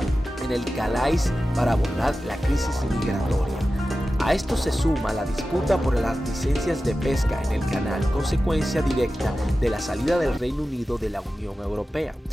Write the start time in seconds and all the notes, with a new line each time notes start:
Already playing: D#4
0.02 snare, open hi-hat
0.08 F3 C4 A#4, kick, open hi-hat
0.26 G4, snare, open hi-hat
0.38 G4, snare, open hi-hat
0.55 open hi-hat
0.67 snare, open hi-hat
0.84 F1, open hi-hat
0.96 open hi-hat
1.14 kick, open hi-hat
1.25 A#1 A#3 C4 D#4 G4, open hi-hat
1.55 open hi-hat
1.72 kick, open hi-hat
1.84 F2 A#3 C4 D#4 G4, snare, open hi-hat
2.02 F1, open hi-hat
2.08 closed hi-hat
2.13 open hi-hat
2.31 snare, open hi-hat
2.43 C2 C3 G3 A#3 A#4, kick, open hi-hat
2.61 open hi-hat
2.72 open hi-hat
2.90 C2 G4, open hi-hat
3.02 G2, snare, open hi-hat
3.20 C2, open hi-hat
3.31 kick, open hi-hat
3.49 open hi-hat
3.61 C2, kick, open hi-hat
3.79 F4, open hi-hat
3.90 A#3 D4 D#4 F4 G4, open hi-hat
4.08 kick, open hi-hat
4.20 snare, open hi-hat
4.38 open hi-hat
4.43 closed hi-hat
4.49 C2, snare, open hi-hat
4.67 C2, open hi-hat
4.78 D3 A3 C4 D4 F4, kick, open hi-hat
4.97 snare, open hi-hat
5.09 snare, open hi-hat
5.26 open hi-hat
5.38 snare, open hi-hat
5.55 D2, open hi-hat
5.67 open hi-hat
5.84 kick, open hi-hat
5.97 A3 C4 D4 F4, open hi-hat
6.14 open hi-hat
6.26 open hi-hat
6.35 open hi-hat
6.43 kick, snare
6.55 A3 C4 D4 F4, snare
6.73 open hi-hat
6.79 closed hi-hat
6.85 D2, open hi-hat
7.03 snare, open hi-hat
7.14 C2 C3 G3 A#3 D#4 A#4, kick, open hi-hat
7.32 open hi-hat
7.44 open hi-hat
7.61 C2 G4, open hi-hat
7.67 open hi-hat
7.73 G2, snare
7.90 C2, open hi-hat
8.01 G4, kick, open hi-hat
8.19 G4, open hi-hat
8.31 C2, kick, open hi-hat
8.50 open hi-hat
8.61 A#3 D4 D#4 G4, open hi-hat
8.78 F4, kick, open hi-hat
8.91 F4, snare
9.09 open hi-hat
9.14 closed hi-hat
9.20 C2, snare, open hi-hat
9.38 C2, open hi-hat
9.49 F3 C4 A#4, kick, open hi-hat
9.67 G4, snare, open hi-hat
9.79 G4, snare, open hi-hat
9.82 open hi-hat
9.85 open hi-hat
9.88 open hi-hat
9.93 open hi-hat
9.96 open hi-hat
10.08 snare, open hi-hat
10.25 F1, open hi-hat